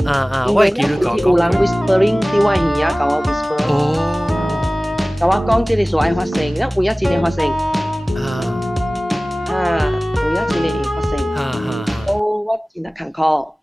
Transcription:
Already playing: upright bass A1
0.00 kick
0.14 upright bass G1, closed hi-hat
0.34 closed hi-hat
0.48 closed hi-hat
0.67 muted upright bass stroke, closed hi-hat
0.82 upright bass A1, tine electric piano D#4 A4, snare, closed hi-hat
1.03 tine electric piano F4 B4, closed hi-hat
1.18 upright bass A1, tine electric piano G4 C5, closed hi-hat
1.38 tine electric piano D#4 A4, closed hi-hat
1.52 upright bass A#1, tine electric piano F3 A#3 D4 G4, tenor saxophone F4, kick, closed hi-hat
1.73 closed hi-hat
1.82 tenor saxophone D#4
1.87 tenor saxophone E4, closed hi-hat
2.07 closed hi-hat
2.22 upright bass C2, tenor saxophone D4, snare, closed hi-hat
2.41 closed hi-hat
2.55 kick, closed hi-hat
2.75 closed hi-hat
2.90 upright bass D2, tenor saxophone F4, closed hi-hat
3.10 closed hi-hat
3.24 tenor saxophone D4, kick, closed hi-hat
3.43 muted upright bass stroke, closed hi-hat
3.58 upright bass A#1, tenor saxophone C4, snare, closed hi-hat
3.79 closed hi-hat
3.94 upright bass G1, tenor saxophone D4, closed hi-hat
4.14 closed hi-hat
4.28 upright bass G#1, tine electric piano F#3 B3 D#4 G#4, tenor saxophone D#4, kick, closed hi-hat
4.49 closed hi-hat
4.63 kick, closed hi-hat
4.84 closed hi-hat
4.98 upright bass F#1, snare, closed hi-hat
5.17 closed hi-hat
5.32 tine electric piano G3 B3 F4 A4, closed hi-hat
5.52 kick, closed hi-hat
5.67 upright bass G1, closed hi-hat
5.86 closed hi-hat
6.00 tine electric piano G3 B3 F4 A4, kick, closed hi-hat
6.20 muted upright bass stroke, closed hi-hat
6.35 upright bass B1, snare, closed hi-hat
6.56 closed hi-hat
6.71 closed hi-hat
6.90 closed hi-hat
7.04 upright bass F#1, tine electric piano F#3 A#3 F4 G#4, tenor saxophone C#4, kick, closed hi-hat
7.26 closed hi-hat
7.39 tenor saxophone D#4, closed hi-hat
7.59 closed hi-hat
7.73 upright bass G#1, snare, closed hi-hat
7.93 closed hi-hat
8.08 tine electric piano F#3 A#3 F4 G#4, kick, closed hi-hat
8.27 closed hi-hat
8.38 tenor saxophone E4
8.42 upright bass A#1, tenor saxophone F4, closed hi-hat
8.62 closed hi-hat
8.76 tenor saxophone F4, kick, closed hi-hat
8.95 muted upright bass stroke, closed hi-hat
9.10 upright bass C#2, snare, closed hi-hat
9.31 closed hi-hat
9.46 tenor saxophone G#4, closed hi-hat
9.65 closed hi-hat
9.80 upright bass G#1, tenor saxophone F#4, kick, closed hi-hat
10.01 closed hi-hat
10.14 tenor saxophone A#4, kick, closed hi-hat
10.35 closed hi-hat
10.48 upright bass C2, tine electric piano F#3 C4 D#4 G#4, tenor saxophone G#4, snare, closed hi-hat
10.69 closed hi-hat
10.84 tenor saxophone G#4, closed hi-hat
11.03 kick, closed hi-hat
11.18 upright bass D#2, closed hi-hat
11.38 closed hi-hat
11.52 tine electric piano F#3 C4 D#4 G#4, closed hi-hat
11.72 muted upright bass stroke, closed hi-hat
11.87 upright bass C#2, snare, closed hi-hat
12.08 closed hi-hat

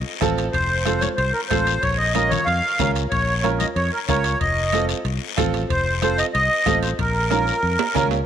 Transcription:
0.21 fingered electric bass A1, upright piano C4 F4 A4 A5, bombo low, bombo rim, high conga, low conga, high timbale, short guiro
0.38 high timbale, short guiro
0.52 fingered electric bass F1, accordion C5, bombo low, high timbale, long guiro
0.85 upright piano C4 F4 A4, accordion C5, bombo rim, high conga, high timbale, short guiro
1.01 accordion C#5, high conga, high timbale, short guiro
1.17 fingered electric bass C2, accordion C5, high timbale, long guiro
1.33 accordion A#4
1.48 fingered electric bass A1, upright piano C4 F4 A4, accordion C5, bombo low, bombo rim, high conga, high timbale, short guiro
1.67 high timbale, short guiro
1.82 fingered electric bass A#1, accordion C#5, bombo low, high timbale, long guiro
1.97 accordion D#5
2.14 upright piano C#4 F4 A#4, accordion D#5, bombo rim, high conga, high timbale, short guiro
2.29 accordion C#5, high conga, low conga, high timbale, short guiro
2.45 fingered electric bass F2, accordion F5, high timbale, long guiro
2.79 fingered electric bass C#2, upright piano C#4 F4 A#4, bombo low, bombo rim, high conga, low conga, high timbale, low timbale, short guiro
2.95 high timbale, short guiro
3.10 fingered electric bass A#1, accordion C#5, bombo low, high timbale, long guiro
3.42 upright piano C#4 F4 A#4, accordion C#5, bombo rim, high conga, high timbale, short guiro
3.59 accordion D#5, high conga, high timbale, short guiro
3.76 fingered electric bass F2, accordion C#5, high timbale, long guiro
3.92 accordion A#4
4.08 fingered electric bass C#2, upright piano C#4 F4 A#4, accordion C#5, bombo low, bombo rim, high conga, high timbale, short guiro
4.24 high timbale, short guiro
4.40 fingered electric bass F1, accordion D#5, bombo low, high timbale, long guiro
4.72 upright piano C4 F4 A4, bombo rim, high conga, high timbale, short guiro
4.89 high timbale, short guiro
5.05 fingered electric bass C2, high timbale, long guiro
5.37 fingered electric bass A1, upright piano C4 F4 A4, bombo low, bombo rim, high conga, low conga, high timbale, short guiro
5.54 high timbale, short guiro
5.69 fingered electric bass F1, accordion C5, bombo low, high timbale, long guiro
6.02 upright piano C4 F4 A4, accordion C5, bombo rim, high conga, high timbale, short guiro
6.18 accordion D#5, high timbale, short guiro
6.33 fingered electric bass C2, accordion D#5, high timbale, long guiro
6.66 fingered electric bass A1, upright piano C4 F4 A4, bombo low, bombo rim, high conga, high timbale, low timbale, short guiro
6.82 accordion C5, high timbale, short guiro
6.99 fingered electric bass A#1, accordion A#4, bombo low, high timbale, long guiro
7.30 upright piano C#4 F4 A#4, bombo rim, high conga, high timbale, short guiro
7.47 short guiro
7.63 fingered electric bass F2, long guiro
7.79 low timbale
7.94 fingered electric bass C#2, upright piano C#4 F4 A#4, bombo low, bombo rim, high conga, low conga, low timbale, short guiro
8.11 low timbale, short guiro

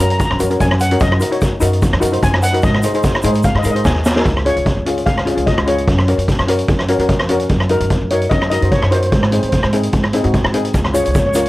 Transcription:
0.00 upright bass F#2, steel pan C#4 F#4 A#4 A#5
0.10 steel pan A#5, closed hi-hat
0.18 steel pan A#5, kick, closed hi-hat, shaker
0.26 steel pan A#5
0.30 upright bass F#2, cross-stick
0.39 upright bass F#2, steel pan C#4 F#4 A#4, closed hi-hat, shaker
0.50 steel pan C#4 F#4 A#4, closed hi-hat
0.60 upright bass F#2, steel pan G#5, kick, closed hi-hat, shaker
0.71 cross-stick
0.80 steel pan F#5, closed hi-hat, shaker
0.91 steel pan C#4 F#4 A#4, closed hi-hat, shaker
1.00 upright bass F#2, steel pan D#5, kick, closed hi-hat, shaker
1.12 cross-stick
1.20 steel pan D#4 F#4 A#4, closed hi-hat, shaker
1.31 steel pan D#4 F#4 C#5, closed hi-hat
1.41 kick, closed hi-hat, shaker
1.60 upright bass F#2, steel pan D#4 F#4 A#4, closed hi-hat, shaker
1.73 closed hi-hat
1.82 kick, closed hi-hat, shaker
1.93 upright bass F#2, cross-stick
2.00 upright bass F#2, steel pan D#4 F#4 A#4, closed hi-hat, shaker
2.12 steel pan D#4 F#4 C5, closed hi-hat
2.23 upright bass F#2, steel pan G#5, kick, closed hi-hat, shaker
2.34 cross-stick
2.43 steel pan F#5, closed hi-hat, shaker
2.53 steel pan D#4 F#4 A#4, closed hi-hat
2.62 upright bass G#2, steel pan D#5, kick, closed hi-hat, shaker
2.74 cross-stick
2.83 steel pan D#4 G#4 C5, closed hi-hat, shaker
2.94 steel pan D#4 G#4 C5, closed hi-hat, shaker
3.03 kick, closed hi-hat, shaker
3.15 cross-stick
3.22 upright bass G#2, steel pan D#4 G#4 C5, closed hi-hat, shaker
3.33 closed hi-hat, shaker
3.43 steel pan F5, kick, closed hi-hat, shaker
3.55 upright bass G#2, steel pan D#5, cross-stick
3.63 upright bass G#2, steel pan D#4 G#4 A#4, closed hi-hat, shaker
3.71 steel pan D#4 D#5
3.76 steel pan G#4 C5, closed hi-hat
3.84 upright bass D#2, steel pan G#5, kick, snare, shaker
4.05 snare, shaker
4.15 steel pan D#4 G#4 A#4, snare
4.25 upright bass C#2, kick, closed hi-hat
4.37 cross-stick
4.45 steel pan C#4 F4 G#4 C#5, closed hi-hat
4.56 upright bass C#2, closed hi-hat
4.66 kick, closed hi-hat
4.77 upright bass C#2
4.86 steel pan C#4 F4 G#4, closed hi-hat
4.98 closed hi-hat
5.06 upright bass C#2, steel pan F5, kick, closed hi-hat
5.17 cross-stick
5.25 steel pan C#4 F4 G#4, closed hi-hat
5.35 upright bass C#2, steel pan C#4 F4 G#4, closed hi-hat
5.46 steel pan D#5, kick, closed hi-hat
5.57 upright bass C#2, cross-stick
5.66 steel pan C#4 F4 G#4 C#5, closed hi-hat
5.78 closed hi-hat
5.88 upright bass F#2, kick, closed hi-hat
5.98 cross-stick
6.08 steel pan C#4 F#4 A#4, closed hi-hat
6.19 closed hi-hat
6.28 kick, closed hi-hat
6.39 upright bass F#2, cross-stick
6.47 steel pan C#4 F#4 A#4, closed hi-hat
6.59 closed hi-hat
6.68 upright bass F#2, kick, closed hi-hat
6.79 cross-stick
6.88 steel pan C#4 F#4 A#4, closed hi-hat
6.99 upright bass F#2, steel pan C#4 F#4 A#4, closed hi-hat
7.09 kick, closed hi-hat
7.19 upright bass F2, cross-stick
7.29 steel pan C#4 F#4 A#4, closed hi-hat
7.40 closed hi-hat
7.49 upright bass F#2, kick, closed hi-hat
7.60 cross-stick
7.69 steel pan D#4 F#4 A#4, closed hi-hat
7.80 upright bass F#2, closed hi-hat
7.90 kick, closed hi-hat
8.01 upright bass F#2
8.10 steel pan D#4 F#4 A#4 C#5, closed hi-hat
8.22 closed hi-hat
8.30 upright bass F#2, steel pan D#5, kick, closed hi-hat
8.42 cross-stick
8.50 steel pan D#4 F#4 A#4 D#5, closed hi-hat
8.61 upright bass F#2, steel pan D#4 F#4 C5, closed hi-hat
8.72 steel pan C#5, kick, closed hi-hat
8.82 upright bass F#2, cross-stick
8.91 steel pan D#4 F#4 A#4 C5, closed hi-hat
8.99 steel pan C5, closed hi-hat
9.07 steel pan C5
9.12 upright bass G#2, steel pan C5, kick, closed hi-hat
9.21 steel pan C5, cross-stick
9.27 steel pan C5
9.32 steel pan C4 D#4 G#4 C5, closed hi-hat
9.42 upright bass G#2, steel pan C5, closed hi-hat
9.49 steel pan C5, kick, closed hi-hat
9.56 steel pan C5
9.63 upright bass G#2, cross-stick
9.73 steel pan C4 D#4 G#4, closed hi-hat
9.83 closed hi-hat
9.93 upright bass G#2, kick, closed hi-hat
10.04 cross-stick
10.13 steel pan C4 D#4 G#4, closed hi-hat
10.23 upright bass G#2, steel pan C4 D#4 F#4, closed hi-hat
10.34 kick, closed hi-hat
10.44 upright bass G#2, cross-stick
10.54 steel pan C4 D#4 G#4, closed hi-hat
10.65 closed hi-hat
10.74 upright bass C#2, kick, closed hi-hat, shaker
10.84 cross-stick
10.93 steel pan C#4 F4 G#4 C#5, closed hi-hat, shaker
11.04 upright bass C#2, steel pan C#5, closed hi-hat, shaker
11.11 steel pan C#5, kick, closed hi-hat, shaker
11.19 steel pan C#5
11.26 upright bass C#2, steel pan C#5
11.34 steel pan C#4 F4 A#4 C#5, closed hi-hat, shaker
11.41 steel pan C#5

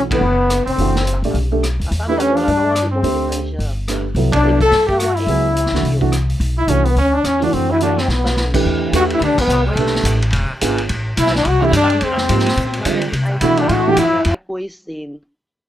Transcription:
Already playing: upright bass B1
0.11 upright piano E3 A3 D4 A4, trumpet B3, trombone B3, kick, ride
0.21 upright bass F#1
0.50 cross-stick, closed hi-hat
0.66 upright bass F1, trumpet C4, trombone C4, open hi-hat
0.78 upright bass F#1, upright piano E3 A3 D4 F#4, open hi-hat
0.96 snare
1.07 closed hi-hat
1.22 upright bass A1, upright piano A3 D4 G4 D5, open hi-hat
1.34 upright bass B1, open hi-hat
1.52 upright piano A3 D4 G4 A4
1.63 cross-stick, closed hi-hat
1.80 upright bass D#2, open hi-hat
1.91 upright bass E2, open hi-hat
2.08 upright piano A3 D4 G4 B4, trumpet E4, trombone E4
2.19 trumpet C#4, trombone C#4, closed hi-hat
2.36 trumpet D4, trombone D4, open hi-hat
2.48 upright bass G2, open hi-hat
2.75 cross-stick, closed hi-hat
2.91 trumpet C4, trombone C4
3.03 upright bass D2, upright piano A3 D4 G4 C5, open hi-hat
3.32 closed hi-hat
3.59 upright bass G1, open hi-hat
3.88 upright piano A3 D4 G4 B4, cross-stick, closed hi-hat
4.15 upright bass C2, upright piano F#3 B3 E4 A4, open hi-hat
4.32 trumpet D4, trombone D4, kick, ride
4.43 upright piano F#3 B3 E4 A4
4.61 trumpet A4, trombone A4, kick, open hi-hat
4.71 upright bass G2, snare, open hi-hat
4.87 trumpet G4, trombone G4, kick
4.98 trumpet F#4, trombone F#4, cross-stick, closed hi-hat
5.15 trumpet E4, trombone E4, open hi-hat
5.27 upright bass C#2, upright piano F#3 B3 E4 G#4, open hi-hat
5.56 closed hi-hat
5.66 snare
5.72 upright bass C#2, upright piano E3 A3 D4 F#4, snare
5.83 upright bass C2, open hi-hat
6.01 upright piano E3 A3 D4 F#4, kick
6.12 cross-stick, closed hi-hat
6.30 open hi-hat
6.40 upright bass B1, open hi-hat
6.58 trumpet E4, trombone E4
6.68 upright bass C2, upright piano E3 A3 D4 F#4, trumpet C#4, closed hi-hat
6.72 trombone C#4
6.85 trumpet B3, trombone B3, open hi-hat
6.96 upright bass D2, trumpet C#4, open hi-hat
7.00 trombone C#4
7.14 trumpet D4
7.18 trombone D4
7.24 upright bass E2, trumpet C#4, trombone C#4, cross-stick, closed hi-hat
7.42 upright piano E3 A3 D4 F#4, trumpet D4, trombone D4, open hi-hat
7.53 upright bass F#2, trumpet C4, trombone C4, open hi-hat
7.71 trumpet E4, trombone E4
7.80 upright piano E3 A3 D4 F#4, trumpet D4, trombone D4, closed hi-hat
7.98 trumpet C4, trombone C4, snare
8.08 upright bass B1, trumpet B3, trombone B3, snare
8.25 snare
8.36 snare
8.54 upright piano E3 A3 D4 G4 B4, kick, crash
8.65 upright bass E2
8.93 upright bass E2, upright piano A3 D4 G4 B4, trumpet F#4, hi-hat pedal, ride
8.98 trombone F#4
9.10 trumpet E4, ride
9.15 trombone E4
9.20 upright bass D2, trumpet D4, trombone D4, ride
9.38 trumpet B3, trombone B3, muted upright bass stroke, kick, crash
9.48 upright bass C2, hi-hat pedal
9.67 trumpet A3, trombone A3
9.76 upright bass B1, upright piano A3 D4 G4 B4, ride
9.86 snare
9.95 snare
10.04 upright bass A1, hi-hat pedal, ride
10.33 upright bass E1, ride
10.50 muted upright bass stroke
10.61 upright bass G#1, upright piano B3 D4 F4 G#4, hi-hat pedal, ride
10.78 ride
10.89 upright bass A1, ride
11.17 upright bass B1, trombone E4, trumpet E4, hi-hat pedal, ride
11.26 snare
11.35 trombone D4, trumpet D4, snare
11.45 upright bass C2, trombone F#4, trumpet F#4, ride
11.62 upright piano E3 A3 D4 G4, trombone E4, trumpet E4
11.72 upright bass G2, trombone D4, hi-hat pedal, ride
11.77 trumpet D4
11.90 ride
12.01 upright bass F2, trombone C4, trumpet C4, ride
12.17 snare
12.29 upright bass G#2, upright piano F3 A#3 D#4 G4, hi-hat pedal, ride
12.39 snare
12.46 snare, ride
12.57 upright bass A#2, ride
12.73 ride
12.85 upright bass D3, upright piano D3 G3 C4 F4, hi-hat pedal, ride
13.01 ride
13.12 upright bass C3, ride
13.41 upright bass B2, upright piano E3 A3 D4 F#4, trumpet E4, trombone E4, hi-hat pedal, ride
13.57 trumpet D4, trombone D4, ride
13.68 upright bass A2, trombone F4 F#4, trumpet F4 F#4, ride
13.87 upright piano E3 A3 D4 F#4, trombone G4, trumpet G4
13.96 upright bass F#2, trombone E4, trumpet E4, hi-hat pedal, ride
14.25 upright bass F2, trumpet F4, trombone F4, ride

